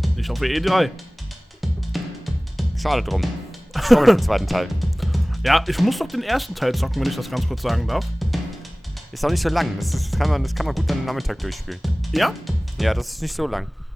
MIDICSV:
0, 0, Header, 1, 3, 480
1, 0, Start_track
1, 0, Tempo, 638298
1, 29, Time_signature, 4, 2, 24, 8
1, 9785, End_track
2, 0, Start_track
2, 0, Title_t, "Sub bass"
2, 0, Program_c, 0, 38
2, 30, Note_on_c, 0, 33, 104
2, 368, Note_off_c, 0, 33, 0
2, 421, Note_on_c, 0, 31, 88
2, 500, Note_off_c, 0, 31, 0
2, 900, Note_on_c, 0, 31, 84
2, 980, Note_off_c, 0, 31, 0
2, 1230, Note_on_c, 0, 33, 99
2, 1440, Note_off_c, 0, 33, 0
2, 1715, Note_on_c, 0, 28, 97
2, 1923, Note_off_c, 0, 28, 0
2, 1950, Note_on_c, 0, 33, 111
2, 2288, Note_off_c, 0, 33, 0
2, 2341, Note_on_c, 0, 31, 83
2, 2420, Note_off_c, 0, 31, 0
2, 2819, Note_on_c, 0, 31, 97
2, 2900, Note_off_c, 0, 31, 0
2, 3149, Note_on_c, 0, 33, 96
2, 3359, Note_off_c, 0, 33, 0
2, 3635, Note_on_c, 0, 28, 93
2, 3843, Note_off_c, 0, 28, 0
2, 3870, Note_on_c, 0, 33, 107
2, 4208, Note_off_c, 0, 33, 0
2, 4259, Note_on_c, 0, 31, 85
2, 4340, Note_off_c, 0, 31, 0
2, 4739, Note_on_c, 0, 31, 81
2, 4819, Note_off_c, 0, 31, 0
2, 5069, Note_on_c, 0, 33, 99
2, 5279, Note_off_c, 0, 33, 0
2, 5555, Note_on_c, 0, 28, 96
2, 5763, Note_off_c, 0, 28, 0
2, 5789, Note_on_c, 0, 33, 114
2, 6127, Note_off_c, 0, 33, 0
2, 6180, Note_on_c, 0, 31, 86
2, 6260, Note_off_c, 0, 31, 0
2, 6659, Note_on_c, 0, 31, 97
2, 6739, Note_off_c, 0, 31, 0
2, 6989, Note_on_c, 0, 33, 95
2, 7199, Note_off_c, 0, 33, 0
2, 7474, Note_on_c, 0, 28, 92
2, 7682, Note_off_c, 0, 28, 0
2, 7709, Note_on_c, 0, 33, 111
2, 8047, Note_off_c, 0, 33, 0
2, 8100, Note_on_c, 0, 31, 93
2, 8180, Note_off_c, 0, 31, 0
2, 8577, Note_on_c, 0, 31, 86
2, 8658, Note_off_c, 0, 31, 0
2, 8909, Note_on_c, 0, 33, 103
2, 9119, Note_off_c, 0, 33, 0
2, 9394, Note_on_c, 0, 28, 99
2, 9602, Note_off_c, 0, 28, 0
2, 9629, Note_on_c, 0, 33, 117
2, 9785, Note_off_c, 0, 33, 0
2, 9785, End_track
3, 0, Start_track
3, 0, Title_t, "Drums"
3, 25, Note_on_c, 9, 42, 92
3, 29, Note_on_c, 9, 36, 105
3, 101, Note_off_c, 9, 42, 0
3, 104, Note_off_c, 9, 36, 0
3, 177, Note_on_c, 9, 42, 34
3, 252, Note_off_c, 9, 42, 0
3, 267, Note_on_c, 9, 42, 67
3, 343, Note_off_c, 9, 42, 0
3, 416, Note_on_c, 9, 42, 46
3, 492, Note_off_c, 9, 42, 0
3, 507, Note_on_c, 9, 42, 92
3, 512, Note_on_c, 9, 38, 106
3, 512, Note_on_c, 9, 40, 84
3, 582, Note_off_c, 9, 42, 0
3, 587, Note_off_c, 9, 38, 0
3, 587, Note_off_c, 9, 40, 0
3, 745, Note_on_c, 9, 42, 65
3, 820, Note_off_c, 9, 42, 0
3, 891, Note_on_c, 9, 42, 56
3, 967, Note_off_c, 9, 42, 0
3, 985, Note_on_c, 9, 42, 92
3, 1060, Note_off_c, 9, 42, 0
3, 1134, Note_on_c, 9, 42, 35
3, 1209, Note_off_c, 9, 42, 0
3, 1227, Note_on_c, 9, 42, 65
3, 1228, Note_on_c, 9, 36, 87
3, 1302, Note_off_c, 9, 42, 0
3, 1303, Note_off_c, 9, 36, 0
3, 1376, Note_on_c, 9, 42, 54
3, 1451, Note_off_c, 9, 42, 0
3, 1462, Note_on_c, 9, 42, 82
3, 1469, Note_on_c, 9, 40, 86
3, 1470, Note_on_c, 9, 38, 112
3, 1537, Note_off_c, 9, 42, 0
3, 1545, Note_off_c, 9, 38, 0
3, 1545, Note_off_c, 9, 40, 0
3, 1615, Note_on_c, 9, 42, 35
3, 1690, Note_off_c, 9, 42, 0
3, 1702, Note_on_c, 9, 42, 69
3, 1714, Note_on_c, 9, 36, 84
3, 1777, Note_off_c, 9, 42, 0
3, 1789, Note_off_c, 9, 36, 0
3, 1858, Note_on_c, 9, 42, 54
3, 1933, Note_off_c, 9, 42, 0
3, 1946, Note_on_c, 9, 42, 93
3, 1949, Note_on_c, 9, 36, 105
3, 2021, Note_off_c, 9, 42, 0
3, 2024, Note_off_c, 9, 36, 0
3, 2098, Note_on_c, 9, 42, 33
3, 2173, Note_off_c, 9, 42, 0
3, 2187, Note_on_c, 9, 42, 69
3, 2262, Note_off_c, 9, 42, 0
3, 2337, Note_on_c, 9, 42, 46
3, 2339, Note_on_c, 9, 36, 90
3, 2412, Note_off_c, 9, 42, 0
3, 2414, Note_off_c, 9, 36, 0
3, 2426, Note_on_c, 9, 42, 91
3, 2432, Note_on_c, 9, 38, 106
3, 2432, Note_on_c, 9, 40, 84
3, 2502, Note_off_c, 9, 42, 0
3, 2507, Note_off_c, 9, 38, 0
3, 2507, Note_off_c, 9, 40, 0
3, 2663, Note_on_c, 9, 42, 61
3, 2738, Note_off_c, 9, 42, 0
3, 2811, Note_on_c, 9, 42, 55
3, 2886, Note_off_c, 9, 42, 0
3, 2904, Note_on_c, 9, 42, 91
3, 2979, Note_off_c, 9, 42, 0
3, 3052, Note_on_c, 9, 42, 36
3, 3127, Note_off_c, 9, 42, 0
3, 3147, Note_on_c, 9, 36, 87
3, 3147, Note_on_c, 9, 42, 61
3, 3222, Note_off_c, 9, 36, 0
3, 3223, Note_off_c, 9, 42, 0
3, 3295, Note_on_c, 9, 42, 55
3, 3370, Note_off_c, 9, 42, 0
3, 3381, Note_on_c, 9, 42, 84
3, 3389, Note_on_c, 9, 38, 111
3, 3389, Note_on_c, 9, 40, 91
3, 3457, Note_off_c, 9, 42, 0
3, 3464, Note_off_c, 9, 38, 0
3, 3464, Note_off_c, 9, 40, 0
3, 3533, Note_on_c, 9, 42, 35
3, 3543, Note_on_c, 9, 36, 87
3, 3608, Note_off_c, 9, 42, 0
3, 3618, Note_off_c, 9, 36, 0
3, 3621, Note_on_c, 9, 42, 70
3, 3633, Note_on_c, 9, 36, 86
3, 3696, Note_off_c, 9, 42, 0
3, 3708, Note_off_c, 9, 36, 0
3, 3777, Note_on_c, 9, 42, 54
3, 3779, Note_on_c, 9, 36, 102
3, 3852, Note_off_c, 9, 42, 0
3, 3854, Note_off_c, 9, 36, 0
3, 3866, Note_on_c, 9, 42, 89
3, 3868, Note_on_c, 9, 36, 107
3, 3941, Note_off_c, 9, 42, 0
3, 3943, Note_off_c, 9, 36, 0
3, 4017, Note_on_c, 9, 42, 35
3, 4092, Note_off_c, 9, 42, 0
3, 4108, Note_on_c, 9, 42, 70
3, 4183, Note_off_c, 9, 42, 0
3, 4257, Note_on_c, 9, 42, 48
3, 4332, Note_off_c, 9, 42, 0
3, 4347, Note_on_c, 9, 42, 92
3, 4352, Note_on_c, 9, 40, 86
3, 4353, Note_on_c, 9, 38, 103
3, 4422, Note_off_c, 9, 42, 0
3, 4428, Note_off_c, 9, 38, 0
3, 4428, Note_off_c, 9, 40, 0
3, 4585, Note_on_c, 9, 42, 64
3, 4661, Note_off_c, 9, 42, 0
3, 4733, Note_on_c, 9, 42, 56
3, 4809, Note_off_c, 9, 42, 0
3, 4826, Note_on_c, 9, 42, 95
3, 4901, Note_off_c, 9, 42, 0
3, 4974, Note_on_c, 9, 42, 36
3, 5049, Note_off_c, 9, 42, 0
3, 5068, Note_on_c, 9, 36, 85
3, 5069, Note_on_c, 9, 42, 64
3, 5143, Note_off_c, 9, 36, 0
3, 5144, Note_off_c, 9, 42, 0
3, 5217, Note_on_c, 9, 42, 54
3, 5293, Note_off_c, 9, 42, 0
3, 5301, Note_on_c, 9, 42, 85
3, 5309, Note_on_c, 9, 38, 107
3, 5309, Note_on_c, 9, 40, 88
3, 5376, Note_off_c, 9, 42, 0
3, 5384, Note_off_c, 9, 38, 0
3, 5384, Note_off_c, 9, 40, 0
3, 5454, Note_on_c, 9, 42, 35
3, 5529, Note_off_c, 9, 42, 0
3, 5541, Note_on_c, 9, 42, 71
3, 5553, Note_on_c, 9, 36, 86
3, 5616, Note_off_c, 9, 42, 0
3, 5628, Note_off_c, 9, 36, 0
3, 5697, Note_on_c, 9, 42, 53
3, 5772, Note_off_c, 9, 42, 0
3, 5785, Note_on_c, 9, 42, 92
3, 5788, Note_on_c, 9, 36, 105
3, 5860, Note_off_c, 9, 42, 0
3, 5863, Note_off_c, 9, 36, 0
3, 5936, Note_on_c, 9, 42, 35
3, 6011, Note_off_c, 9, 42, 0
3, 6027, Note_on_c, 9, 42, 71
3, 6103, Note_off_c, 9, 42, 0
3, 6176, Note_on_c, 9, 42, 45
3, 6179, Note_on_c, 9, 36, 88
3, 6251, Note_off_c, 9, 42, 0
3, 6254, Note_off_c, 9, 36, 0
3, 6266, Note_on_c, 9, 42, 92
3, 6271, Note_on_c, 9, 40, 82
3, 6272, Note_on_c, 9, 38, 105
3, 6341, Note_off_c, 9, 42, 0
3, 6347, Note_off_c, 9, 38, 0
3, 6347, Note_off_c, 9, 40, 0
3, 6414, Note_on_c, 9, 42, 36
3, 6489, Note_off_c, 9, 42, 0
3, 6504, Note_on_c, 9, 42, 62
3, 6579, Note_off_c, 9, 42, 0
3, 6651, Note_on_c, 9, 42, 55
3, 6726, Note_off_c, 9, 42, 0
3, 6744, Note_on_c, 9, 42, 96
3, 6819, Note_off_c, 9, 42, 0
3, 6892, Note_on_c, 9, 42, 35
3, 6967, Note_off_c, 9, 42, 0
3, 6987, Note_on_c, 9, 36, 84
3, 6987, Note_on_c, 9, 42, 65
3, 7062, Note_off_c, 9, 36, 0
3, 7063, Note_off_c, 9, 42, 0
3, 7136, Note_on_c, 9, 42, 53
3, 7212, Note_off_c, 9, 42, 0
3, 7222, Note_on_c, 9, 42, 82
3, 7229, Note_on_c, 9, 40, 88
3, 7230, Note_on_c, 9, 38, 109
3, 7297, Note_off_c, 9, 42, 0
3, 7305, Note_off_c, 9, 38, 0
3, 7305, Note_off_c, 9, 40, 0
3, 7373, Note_on_c, 9, 42, 36
3, 7383, Note_on_c, 9, 36, 85
3, 7448, Note_off_c, 9, 42, 0
3, 7458, Note_off_c, 9, 36, 0
3, 7460, Note_on_c, 9, 42, 72
3, 7473, Note_on_c, 9, 36, 84
3, 7535, Note_off_c, 9, 42, 0
3, 7548, Note_off_c, 9, 36, 0
3, 7616, Note_on_c, 9, 42, 53
3, 7619, Note_on_c, 9, 36, 102
3, 7691, Note_off_c, 9, 42, 0
3, 7694, Note_off_c, 9, 36, 0
3, 7705, Note_on_c, 9, 42, 96
3, 7708, Note_on_c, 9, 36, 112
3, 7780, Note_off_c, 9, 42, 0
3, 7783, Note_off_c, 9, 36, 0
3, 7858, Note_on_c, 9, 42, 36
3, 7933, Note_off_c, 9, 42, 0
3, 7948, Note_on_c, 9, 42, 74
3, 8023, Note_off_c, 9, 42, 0
3, 8096, Note_on_c, 9, 42, 49
3, 8099, Note_on_c, 9, 36, 93
3, 8172, Note_off_c, 9, 42, 0
3, 8174, Note_off_c, 9, 36, 0
3, 8186, Note_on_c, 9, 42, 97
3, 8192, Note_on_c, 9, 38, 112
3, 8192, Note_on_c, 9, 40, 89
3, 8262, Note_off_c, 9, 42, 0
3, 8267, Note_off_c, 9, 38, 0
3, 8267, Note_off_c, 9, 40, 0
3, 8334, Note_on_c, 9, 42, 38
3, 8410, Note_off_c, 9, 42, 0
3, 8423, Note_on_c, 9, 42, 64
3, 8499, Note_off_c, 9, 42, 0
3, 8571, Note_on_c, 9, 42, 59
3, 8647, Note_off_c, 9, 42, 0
3, 8663, Note_on_c, 9, 42, 102
3, 8738, Note_off_c, 9, 42, 0
3, 8811, Note_on_c, 9, 42, 37
3, 8886, Note_off_c, 9, 42, 0
3, 8906, Note_on_c, 9, 42, 65
3, 8907, Note_on_c, 9, 36, 91
3, 8982, Note_off_c, 9, 36, 0
3, 8982, Note_off_c, 9, 42, 0
3, 9055, Note_on_c, 9, 42, 55
3, 9130, Note_off_c, 9, 42, 0
3, 9138, Note_on_c, 9, 42, 86
3, 9146, Note_on_c, 9, 38, 112
3, 9146, Note_on_c, 9, 40, 91
3, 9213, Note_off_c, 9, 42, 0
3, 9221, Note_off_c, 9, 38, 0
3, 9221, Note_off_c, 9, 40, 0
3, 9291, Note_on_c, 9, 42, 37
3, 9367, Note_off_c, 9, 42, 0
3, 9379, Note_on_c, 9, 42, 74
3, 9392, Note_on_c, 9, 36, 93
3, 9454, Note_off_c, 9, 42, 0
3, 9467, Note_off_c, 9, 36, 0
3, 9534, Note_on_c, 9, 42, 56
3, 9609, Note_off_c, 9, 42, 0
3, 9623, Note_on_c, 9, 42, 96
3, 9627, Note_on_c, 9, 36, 111
3, 9698, Note_off_c, 9, 42, 0
3, 9702, Note_off_c, 9, 36, 0
3, 9785, End_track
0, 0, End_of_file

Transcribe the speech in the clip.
nicht auf der E3. Schade drum. Ich auf den zweiten Teil. Ja, ich muss noch den ersten Teil zocken, wenn ich das ganz kurz sagen darf. Ist auch nicht so lang. Das, ist, das, kann man, das kann man gut an einem Nachmittag durchspielen. Ja? Ja, das ist nicht so lang.